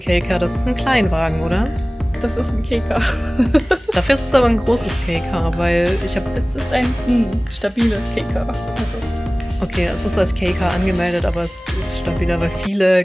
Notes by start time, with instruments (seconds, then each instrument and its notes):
0.07 kick, tambourine
0.21 fm bass A#1, grand piano A#3 F4 G#4 D5, finger snap, tambourine
0.31 tambourine
0.45 fm bass A#1, grand piano A#3 F4 G#4 D5, tambourine
0.55 kick, tambourine
0.69 tambourine
0.79 fm bass A#1, grand piano A#3 F4 G#4 D5, tambourine
0.93 fm bass A#1, grand piano A#3 F4 G#4 D5, tambourine
1.04 kick, tambourine
1.18 tambourine
1.27 fm bass D#1, grand piano A#3 D#4 G4 F5, tambourine
1.41 tambourine
1.51 kick, tambourine
1.65 finger snap, tambourine
1.76 kick, tambourine
1.91 tambourine
2.00 kick, tambourine
2.14 fm bass D#1, grand piano A#3 D#4 G4 D5, finger snap, tambourine
2.24 tambourine
2.39 fm bass D#1, grand piano A#3 D#4 G4 D5, tambourine
2.49 kick, tambourine
2.63 tambourine
2.73 fm bass D#1, grand piano A#3 D#4 G4 D5, tambourine
2.87 tambourine
2.97 kick, tambourine
3.11 fm bass D#1, grand piano A#3 D#4 G4 D5, tambourine
3.21 tambourine
3.36 tambourine
3.45 kick, closed hi-hat, tambourine
3.59 finger snap, tambourine
3.70 open hi-hat, tambourine
3.84 closed hi-hat, tambourine
3.93 kick, clap, closed hi-hat, tambourine
4.08 fm bass F1, grand piano C4 F4 G#4 D#5, finger snap, tambourine
4.18 open hi-hat, tambourine
4.32 fm bass F1, grand piano C4 F4 G#4 D#5, closed hi-hat, tambourine
4.42 kick, closed hi-hat, tambourine
4.56 tambourine
4.66 fm bass F1, grand piano C4 F4 G#4 D#5, open hi-hat, tambourine
4.80 fm bass F1, grand piano C4 F4 G#4 D#5, closed hi-hat, tambourine
4.90 kick, clap, closed hi-hat, tambourine
5.05 tambourine
5.14 fm bass F1, grand piano C4 F4 G#4 G5, open hi-hat, tambourine
5.29 closed hi-hat, tambourine
5.38 kick, closed hi-hat, tambourine
5.53 finger snap, tambourine
5.63 kick, open hi-hat, tambourine
5.77 closed hi-hat, tambourine
5.86 kick, clap, closed hi-hat, tambourine
6.01 fm bass F1, grand piano C4 F4 G#4 D#5, finger snap, tambourine
6.12 open hi-hat, tambourine
6.26 fm bass F1, grand piano C4 F4 G#4 D#5, closed hi-hat, tambourine
6.36 kick, closed hi-hat, tambourine
6.49 tambourine
6.60 fm bass F1, grand piano C4 F4 G#4 D#5, clap, open hi-hat, tambourine
6.73 closed hi-hat, tambourine
6.84 kick, clap, closed hi-hat, tambourine
6.98 fm bass F1, grand piano C4 F4 G#4 D#5, tambourine
7.08 open hi-hat, tambourine
7.22 closed hi-hat, tambourine
7.33 kick, closed hi-hat, tambourine
7.47 finger snap, tambourine
7.56 open hi-hat, tambourine
7.70 closed hi-hat, tambourine
7.81 kick, clap, closed hi-hat, tambourine
7.95 fm bass A#1, grand piano A#3 F4 G#4 D5, finger snap, tambourine
8.05 open hi-hat, tambourine
8.19 fm bass A#1, grand piano A#3 F4 G#4 D5, closed hi-hat, tambourine
8.29 kick, closed hi-hat, tambourine
8.44 tambourine
8.54 fm bass A#1, grand piano A#3 F4 G#4 D5, open hi-hat, tambourine
8.68 fm bass A#1, grand piano A#3 F4 G#4 D5, closed hi-hat, tambourine
8.77 kick, clap, closed hi-hat, tambourine
8.91 tambourine
9.02 fm bass D#1, grand piano A#3 D#4 G4 F5, open hi-hat, tambourine
9.16 closed hi-hat, tambourine
9.26 kick, closed hi-hat, tambourine
9.40 finger snap, tambourine
9.50 kick, open hi-hat, tambourine
9.64 closed hi-hat, tambourine
9.74 kick, clap, closed hi-hat, tambourine
9.89 fm bass D#1, grand piano A#3 D#4 G4 D5, finger snap
9.98 open hi-hat, tambourine
10.13 fm bass D#1, grand piano A#3 D#4 G4 D5, closed hi-hat, tambourine
10.22 kick, closed hi-hat, tambourine, reverse cymbal
10.37 tambourine
10.46 fm bass D#1, grand piano A#3 D#4 G4 D5, clap, open hi-hat, tambourine
10.61 fm bass D#1, grand piano A#3 D#4 G4 D#5, closed hi-hat, tambourine
10.71 kick, clap, closed hi-hat, tambourine
10.85 fm bass D#1, grand piano A#3 D#4 G4 D5, tambourine
10.95 open hi-hat, tambourine
11.09 closed hi-hat, tambourine
11.20 violin section C5 C6, kick, closed hi-hat, tambourine
11.34 finger snap, tambourine
11.43 open hi-hat, tambourine
11.58 closed hi-hat, tambourine
11.68 kick, clap, closed hi-hat, tambourine
11.81 fm bass F1, grand piano C4 F4 G#4 D#5, finger snap, tambourine
11.92 open hi-hat, tambourine
12.06 fm bass F1, grand piano C4 F4 G#4 D#5, closed hi-hat, tambourine
12.16 kick, closed hi-hat, tambourine
12.30 tambourine
12.41 fm bass F1, grand piano C4 F4 G#4 D#5, open hi-hat, tambourine
12.55 fm bass F1, grand piano C4 F4 G#4 D#5, closed hi-hat, tambourine
12.64 kick, clap, closed hi-hat